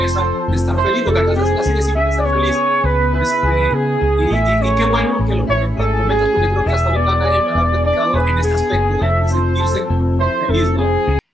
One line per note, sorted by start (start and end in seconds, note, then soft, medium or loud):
0.00 0.31 F1 loud
0.00 1.72 F3 medium
0.00 0.47 C4 medium
0.00 0.17 A4 medium
0.00 0.46 C5 medium
0.19 1.07 A4 medium
0.48 0.84 F1 loud
0.48 1.35 C4 medium
0.77 3.13 E4 medium
0.77 1.09 C5 loud
1.07 1.54 F1 medium
1.07 1.35 A4 medium
1.36 1.72 C4 medium
1.36 1.91 G#4 loud
1.66 2.49 C#2 medium
1.66 1.95 C#3 medium
1.95 4.31 C#3 medium
1.95 2.54 G#4 medium
1.95 2.21 E5 medium
2.19 2.27 D5 medium
2.25 2.83 B3 medium
2.25 2.87 C#5 loud
2.54 3.42 G#4 medium
2.84 3.20 C#2 loud
2.84 3.71 B3 medium
2.84 3.14 B4 loud
3.13 5.47 E4 medium
3.13 3.76 B4 medium
3.43 3.66 C#2 medium
3.43 4.01 G#4 medium
3.72 3.95 C#3 medium
3.72 4.37 B3 medium
3.72 4.35 G#4 medium
4.01 4.25 C#2 medium
4.01 4.31 G#4 medium
4.30 5.02 A1 loud
4.30 6.65 A3 medium
4.30 4.90 G#4 medium
4.30 4.64 E5 medium
4.60 5.17 C#4 medium
4.60 5.23 C#5 medium
4.90 5.77 G#4 medium
5.18 5.43 A1 loud
5.18 6.06 C#4 medium
5.47 5.72 A1 medium
5.47 7.84 E4 medium
5.47 5.63 C#5 loud
5.77 6.25 G#1 medium
5.77 6.36 G#4 medium
5.77 6.06 A4 loud
6.07 6.73 C#4 medium
6.07 6.69 G#4 loud
6.36 6.60 F#1 medium
6.36 6.66 G#4 medium
6.66 7.37 E1 loud
6.66 9.01 E3 medium
6.66 7.23 G#4 medium
6.66 6.97 E5 medium
6.96 7.54 B3 medium
6.96 7.84 D5 medium
7.24 8.12 G#4 medium
7.55 7.91 E1 loud
7.55 8.41 B3 medium
7.84 9.08 D4 medium
7.84 8.16 D5 loud
8.13 8.61 E1 medium
8.13 8.70 G#4 medium
8.13 8.43 B4 loud
8.43 9.08 B3 medium
8.43 8.98 G#4 loud
8.71 8.96 F#1 medium
8.71 9.01 G#4 medium
9.01 9.73 F1 loud
9.01 11.14 F3 medium
9.01 9.58 A4 medium
9.01 9.29 E5 medium
9.30 9.89 C4 medium
9.30 9.89 C5 medium
9.60 10.48 A4 medium
9.90 10.26 F1 loud
9.90 10.77 C4 medium
10.20 11.19 E4 medium
10.20 10.51 C5 loud
10.49 10.96 F1 medium
10.49 10.78 A4 medium
10.78 11.14 C4 medium
10.78 11.19 G#4 loud
11.07 11.19 C#2 medium
11.07 11.19 C#3 medium